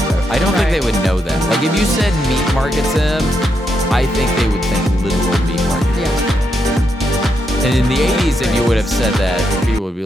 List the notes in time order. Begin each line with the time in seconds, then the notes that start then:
Already playing: A#4 D5 G5 D6
0.10 G3 A#3 D4 A#4, kick, closed hi-hat, cabasa
0.22 closed hi-hat, cabasa
0.34 G1, open hi-hat, ride
0.46 G3 A#3 D4 A#4 G5, closed hi-hat, cabasa
0.58 G1, kick, clap, closed hi-hat, cabasa
0.70 closed hi-hat, cabasa
0.82 G1, open hi-hat, ride
0.93 G3 A#3 D4 A#4 G5, closed hi-hat, cabasa
1.05 kick, closed hi-hat, reverse cymbal, cabasa
1.17 closed hi-hat, cabasa
1.29 G1 G3 A#3 D4 A#4 G5, open hi-hat, ride
1.41 G3 A#3 D4 A#4 G5, closed hi-hat, cabasa
1.53 clap, closed hi-hat, cabasa
1.65 G3 A#3 D4 A#4 F5, closed hi-hat, cabasa
1.77 F1, open hi-hat, ride
1.89 G3 A#3 D4 A#4 C5, closed hi-hat, cabasa
2.00 F3 A3 C4 A4 C5 F5 C6, kick, closed hi-hat, crash, cabasa
2.13 closed hi-hat, cabasa
2.24 F1, open hi-hat, ride
2.35 F3 A3 C4 A4 D#5, closed hi-hat, cabasa
2.48 F1, kick, clap, closed hi-hat, cabasa
2.60 closed hi-hat, cabasa
2.72 F1, open hi-hat, ride
2.84 F3 A3 C4 A4 D#5, closed hi-hat, cabasa
2.96 kick, closed hi-hat, cabasa
3.08 closed hi-hat, cabasa
3.20 F1 F3 A3 C4 A4 C5, open hi-hat, ride
3.32 closed hi-hat, cabasa
3.43 kick, clap, closed hi-hat, cabasa
3.55 closed hi-hat, cabasa
3.67 F1 F3 A3 C4 A4 C5, open hi-hat, ride
3.79 closed hi-hat, cabasa
3.91 F3 A3 C4 A4 C5 G5, kick, closed hi-hat, cabasa
4.03 closed hi-hat, cabasa
4.15 F1, open hi-hat, ride
4.26 F3 A3 C4 A4 D#5, closed hi-hat, cabasa
4.39 F1, kick, clap, closed hi-hat, cabasa
4.51 closed hi-hat, cabasa
4.62 F1, open hi-hat, ride
4.74 F3 A3 C4 A4 D#5, closed hi-hat, cabasa
4.86 kick, closed hi-hat, cabasa
4.98 closed hi-hat, cabasa
5.10 F1 F3 A3 C4 A4 C5, open hi-hat, ride
5.22 closed hi-hat, cabasa
5.34 kick, clap, closed hi-hat, cabasa
5.46 closed hi-hat, cabasa
5.58 F1 F3 A3 C4 A4 C5, open hi-hat, ride
5.70 closed hi-hat, cabasa
5.81 G2 G3 A#3 D4 A#4 D5 D6, kick, closed hi-hat, cabasa
5.94 closed hi-hat, cabasa
6.05 G1, open hi-hat, ride
6.16 G2 G3 A#3 D4 A#4 G5, closed hi-hat, cabasa
6.29 G1, kick, clap, closed hi-hat, cabasa
6.41 closed hi-hat, cabasa
6.53 G1, open hi-hat, ride
6.65 G3 A#3 D4 A#4 G5, closed hi-hat, cabasa
6.77 kick, closed hi-hat, cabasa
6.89 closed hi-hat, cabasa
7.00 G1 G3 A#3 D4 A#4 D5, open hi-hat, ride
7.12 closed hi-hat, cabasa
7.24 kick, clap, closed hi-hat, cabasa
7.36 closed hi-hat, cabasa
7.48 G1 G3 A#3 D4 A#4 D5, open hi-hat, ride
7.60 closed hi-hat, cabasa
7.71 G2 G3 A#3 D4 A#4 D5, kick, closed hi-hat, cabasa
7.84 clap, closed hi-hat, cabasa
7.96 G1, open hi-hat, ride
8.06 G2 G3 A#3 D4 A#4 G5, closed hi-hat, cabasa
8.19 G1, kick, clap, closed hi-hat, cabasa
8.32 closed hi-hat, cabasa
8.43 G1, open hi-hat, ride
8.55 G3 A#3 D4 A#4 G5, closed hi-hat, cabasa
8.67 kick, closed hi-hat, cabasa
8.79 closed hi-hat, cabasa
8.91 G1 G3 A#3 D4 A#4 G5, open hi-hat, ride
9.03 G3 A#3 D4 A#4 G5, closed hi-hat, cabasa
9.15 kick, clap, closed hi-hat, cabasa
9.26 G2 G3 A#3 D4 A#4 F5, closed hi-hat, cabasa
9.38 G1 G3 A#3 D4 D5, open hi-hat, ride
9.50 G3 A#3 D4 A#4 C5, closed hi-hat, cabasa
9.62 G3 A#3 D#4 A#4 D#5 G5 D#6, kick, closed hi-hat, cabasa
9.74 closed hi-hat, cabasa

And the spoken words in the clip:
Re- I don't think they would know that. Meat like if you said meat market to them, I think they would think literal meat market Yeah. at this point. Yeah. And in the old '80s, if you would have said that, eh, people would be